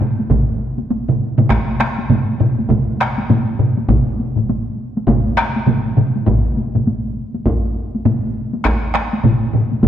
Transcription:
0.01 taiko low-mid, taiko mid
0.19 taiko high
0.30 taiko, taiko low-mid, taiko mid, taiko high
0.78 taiko high
0.91 taiko high
1.08 taiko low-mid, taiko mid
1.38 taiko low-mid, taiko mid, taiko high
1.50 taiko rim, taiko, taiko high
1.80 taiko rim, taiko high
1.98 taiko high
2.10 taiko low-mid, taiko mid, taiko high
2.40 taiko low-mid, taiko mid
2.59 taiko high
2.70 taiko, taiko low-mid, taiko mid, taiko high
3.00 taiko rim
3.18 taiko high
3.30 taiko low-mid, taiko mid, taiko high
3.59 taiko low-mid, taiko mid
3.77 taiko high
3.89 taiko, taiko low-mid, taiko mid, taiko high
4.20 taiko high
4.36 taiko low-mid, taiko mid, taiko high
4.49 taiko high
4.97 taiko high
5.07 taiko, taiko low-mid, taiko mid, taiko high
5.37 taiko rim
5.56 taiko high
5.67 taiko low-mid, taiko mid, taiko high
5.97 taiko low-mid, taiko mid
6.16 taiko high
6.26 taiko, taiko low-mid, taiko mid, taiko high
6.57 taiko high
6.75 taiko low-mid, taiko mid, taiko high
6.87 taiko high
7.34 taiko high
7.46 taiko, taiko high
7.95 taiko high
8.05 taiko low-mid, taiko mid, taiko high
8.53 taiko high
8.65 taiko rim, taiko, taiko high
8.95 taiko rim, taiko high
9.13 taiko high
9.24 taiko low-mid, taiko mid, taiko high
9.53 taiko low-mid, taiko mid
9.72 taiko high
9.83 taiko, taiko low-mid, taiko mid, taiko high

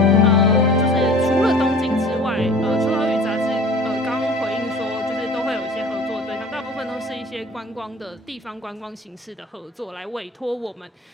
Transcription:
Already playing: F2 C3 G3 A3 B3 G4 D5 G5 C6
0.13 A3
0.55 C4
0.97 C4 G4 C5 A5
1.43 C4
1.90 A3
2.37 A2 C4 A4 E5
2.45 A3
2.52 C4
2.59 E4
2.65 C5

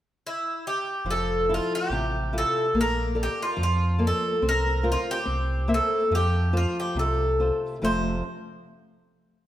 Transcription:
0.27 E4
0.67 G4
1.05 F1 F3
1.11 A4
1.49 E4 F4 A4
1.54 F4
1.75 G4
1.90 A1 C3
2.33 E4 F4 A4
2.38 A4
2.74 A#1 A#3
2.81 A#4
3.15 A4 A#4 D5
3.23 G4
3.42 F4
3.57 F2 F3
3.63 F4
3.99 A#3 A4 D5
4.07 A4
4.42 C2 C4
4.49 A#4
4.83 F4 A#4 C5
4.92 F4
5.11 G4
5.25 C2 C4
5.68 A#3 C5 E5
5.74 A4
6.11 F2 F3
6.15 G4
6.53 F4 A4 C5
6.57 F4
6.80 G4
6.95 C2 C3
6.99 A4
7.40 F4 A4 C5
7.82 F1 F2 C3 F3 A3 C4 A4 C5

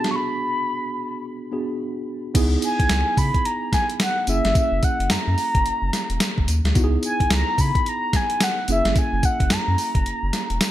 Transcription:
Already playing: B3 D4 F#4 G#4
0.04 snare, closed hi-hat
0.11 C#6
0.16 B5
1.52 B3 D4 F#4 G#4
2.34 C#2 B3 D#4 E4 G#4, kick, closed hi-hat, crash, tambourine
2.62 G#5, closed hi-hat, tambourine
2.79 B1, kick, closed hi-hat
2.89 C#2, snare, closed hi-hat, tambourine
3.17 C#3 B5, kick, open hi-hat, tambourine
3.34 kick, closed hi-hat
3.45 A#5, closed hi-hat
3.73 G#5, kick, snare, closed hi-hat, tambourine
3.90 closed hi-hat
4.00 F#5, snare, closed hi-hat, tambourine
4.27 F#1 A#3 C#4 E4 G#4 E5, closed hi-hat, tambourine
4.45 G1, snare, closed hi-hat
4.55 E5, kick, closed hi-hat, tambourine
4.72 F#1
4.83 F#5, kick, closed hi-hat, tambourine
5.00 F#1, closed hi-hat
5.10 F#2 A#5, snare, closed hi-hat, tambourine
5.27 F#2
5.38 open hi-hat, tambourine
5.55 F#1, kick, closed hi-hat
5.65 F#1, closed hi-hat
5.82 F#1
5.93 snare, closed hi-hat, tambourine
6.10 E1, closed hi-hat
6.20 snare, closed hi-hat, tambourine
6.38 F#1, kick
6.48 D#2, closed hi-hat, tambourine
6.64 D2, snare, closed hi-hat
6.75 C#2 B3 D#4 E4 F#4, kick, closed hi-hat, tambourine
6.84 G#4
7.03 G#5, closed hi-hat, tambourine
7.20 B1, kick, closed hi-hat
7.30 C#2 A#5, snare, closed hi-hat, tambourine
7.58 C#3 B5, kick, open hi-hat, tambourine
7.75 kick, closed hi-hat
7.86 A#5, closed hi-hat
8.13 G#5, kick, snare, closed hi-hat, tambourine
8.30 closed hi-hat
8.41 F#5, snare, closed hi-hat, tambourine
8.68 F#1 A#3 C#4 E4 G#4, closed hi-hat, tambourine
8.72 E5
8.85 G1, snare, closed hi-hat
8.96 G#5, kick, closed hi-hat, tambourine
9.13 F#1
9.23 F#5, kick, closed hi-hat, tambourine
9.40 F#1, kick, closed hi-hat
9.50 F#2 A#5, snare, closed hi-hat, tambourine
9.68 F#2
9.78 open hi-hat, tambourine
9.95 F#1, kick, closed hi-hat
10.06 F#1, closed hi-hat
10.23 F#1
10.33 snare, closed hi-hat, tambourine
10.50 E1, closed hi-hat
10.61 snare, closed hi-hat, tambourine

